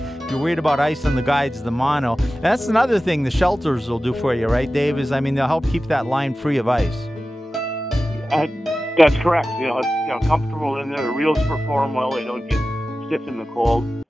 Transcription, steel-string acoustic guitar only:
Already playing: E2 G#3 B3
0.28 G#3
1.04 E2
1.43 B3
1.82 G#3
2.19 E2 B3
2.58 G#3
3.35 E2
3.74 B3
4.11 G#3
4.48 E2 B3
4.87 G#3
5.63 A2
6.02 E4
6.42 A3
6.78 A2 E4
7.16 A3
7.92 A2
8.31 E4
8.69 A3
9.08 A2 E4
9.47 A3
10.20 A2
10.61 C#4
10.99 A3
11.36 A2
11.75 A3
12.51 A2
12.88 C#4
13.28 A3
13.65 A2 C#4

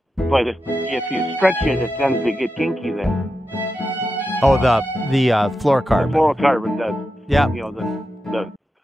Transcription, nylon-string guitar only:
0.18 E3 B3 E4 G#4
0.65 E3 B3 E4 G#4
1.14 E3 B3 E4 G#4
1.60 E3 B3 E4 G#4
2.09 E3 B3 E4 G#4
2.56 E3 B3 E4 G#4
2.82 E3 B3 E4 G#4
3.04 F#2 C#3 F#3 A3 C#4 A4
3.51 F#3 A3 C#4 A4
3.79 F#3 A3 C#4 A4
4.01 F#3 A3 C#4 A4
4.26 F#3 A3 C#4 A4
4.47 F#2 C#3 F#3 A3 C#4 A4
4.94 F#3 A3 C#4 A4
5.41 F#3 A3 C#4 A4
5.68 F#3 A3 C#4 A4
5.89 B2 F#3 A3 D#4 A4
6.38 F#3 A3 D#4 A4
6.64 F#3 A3 D#4 A4
6.86 F#3 A3 D#4 A4
7.32 B2 F#3 A3 D#4 A4
7.79 F#3 A3 D#4 A4
8.24 F#3 A3 D#4 A4

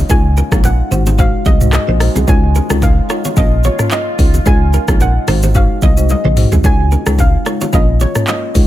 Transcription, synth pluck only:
0.11 G#5
0.65 F#5
1.20 F5
1.47 D#5
1.74 D#5
2.29 G#5
2.83 F5
3.38 D#5
3.65 C#5
3.92 D#5
4.47 G#5
5.02 F#5
5.56 F5
5.84 D#5
6.11 D#5
6.66 G#5
7.20 F5
7.74 D#5
8.01 C#5
8.29 D#5

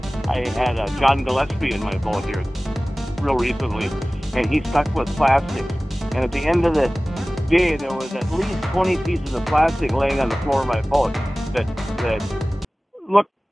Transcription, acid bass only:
0.03 G3
0.14 A3
0.35 D4
0.45 D4
0.56 G4
0.87 D4
0.98 G3
1.08 G4
1.29 A3
1.50 G3
1.61 A3
1.71 G3
1.81 A3
2.02 F3
2.13 D4
2.23 G4
2.65 A3
2.76 A#3
2.97 A#3
3.18 G3
3.28 A3
3.39 G3
3.49 A3
3.70 F3
3.81 D4
3.91 G4
4.33 A3
4.44 A#3
4.65 A#3
4.86 G3
4.96 A3
5.07 G3
5.17 A3
5.38 F3
5.49 D4
5.59 G4
6.01 A3
6.12 A#3
6.33 A#3
6.54 G3
6.64 A3
6.75 G3
6.85 A3
7.06 F3
7.17 D4
7.27 G4
7.69 G3
7.79 D4
7.90 G3
8.00 G3
8.11 G3
8.21 G3
8.32 A3
8.42 G3
8.53 A3
8.74 F3
8.84 A3
8.95 G4
9.37 A3
9.47 A#3
9.68 A#3
9.89 G3
10.00 A3
10.10 G3
10.21 A3
10.42 F3
10.52 A3
10.63 G4
11.05 A3
11.15 A#3
11.36 A#3
11.57 G3
11.68 A3
11.78 G3
11.88 A3
12.09 F3
12.20 A3
12.30 G4

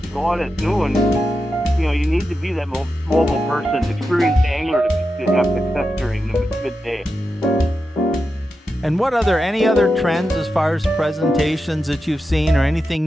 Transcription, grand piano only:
0.94 G#3 A#3 C#4 F4
1.15 G#5
1.52 F5
3.10 G#3 A#3 D4 F4
3.33 G#5
3.65 F5
4.21 F#5
4.73 D#5
5.26 F#3 G#3 C#4 F4 D#5
5.80 C#5
6.34 B4
6.51 C#5
7.42 G3 A#3 C#4 F4 C#5
7.96 G3 A#3 C#4 F4
9.23 F#5
9.60 G#3 B3 C#4 F#4
9.76 B4
10.30 C#5
10.85 D5
11.22 B3 C#4 D4 F4
12.47 E5

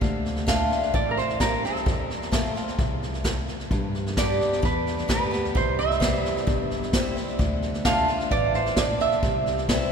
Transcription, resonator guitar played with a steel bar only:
0.49 F5
0.95 D5
1.11 A#4
1.17 C5
1.41 A#4
1.65 A4
4.18 D5
4.65 B4
5.11 B4
5.57 C5
5.79 E5
7.85 F5
8.31 D5
8.55 C5
8.78 D5
9.01 E5

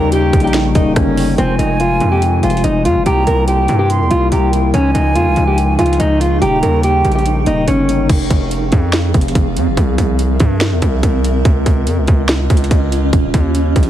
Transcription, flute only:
0.12 G5
1.38 G#5
2.43 G#5
3.06 A#5
3.48 G5
3.90 C6
4.31 A#5
4.53 G5
4.74 G#5
5.79 G#5
6.42 A#5
6.84 G5

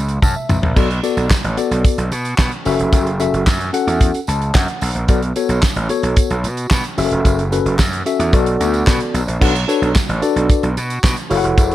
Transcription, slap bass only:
Already playing: C#2
0.22 F#2
0.49 B1
0.62 A#1
0.76 B1
1.17 B1
1.44 A1
1.71 B1
1.98 B1
2.12 B2
2.39 B2
2.66 F#1
2.79 F1
2.92 F#1
3.33 F#1
3.47 F#2
3.87 E2
4.28 C#2
4.55 F#2
4.82 B1
4.95 A#1
5.09 B1
5.49 B1
5.76 A1
6.03 B1
6.30 B1
6.44 B2
6.71 B2
6.98 F#1
7.12 F1
7.25 F#1
7.65 F#1
7.79 F#2
8.19 E2
8.33 B1
8.60 D2
8.87 B2
9.14 B1
9.28 A#1
9.41 B1
9.82 B1
10.09 A1
10.36 B1
10.63 B1
10.77 B2
11.04 B2
11.30 F#1
11.44 F1
11.58 F#1

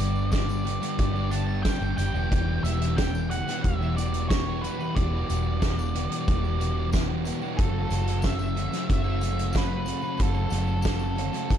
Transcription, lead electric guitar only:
Already playing: D5
0.32 D5
1.31 A5
1.63 G5
1.97 G5
2.63 E5
2.97 G5
3.30 F#5
3.63 E5
3.97 D5
4.29 C#5
4.61 B4
4.95 D5
7.57 A4
8.25 E5
8.92 E5
9.57 B4
10.22 A4

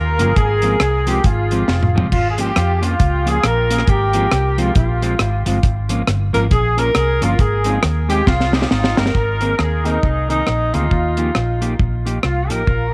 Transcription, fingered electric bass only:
Already playing: D#2
0.20 G1
0.37 G#1
0.81 C2
1.25 G#1
1.68 F1
2.12 G#1
2.57 F2
3.00 C#2
3.44 A#1
3.88 G#1
4.32 C2
4.76 A#1
5.20 G#1
5.46 G1
5.63 G#1
6.08 G1
6.34 G#1
6.52 A#1
6.96 C2
7.22 G1
7.39 G#1
7.84 D#2
8.27 C2
8.72 G#1
8.98 G1
9.15 G#1
9.59 D#2
10.04 C2
10.48 A#1
10.75 D2
10.92 D#2
11.36 A#1
11.80 A#1
12.24 C2
12.50 A1
12.68 A#1

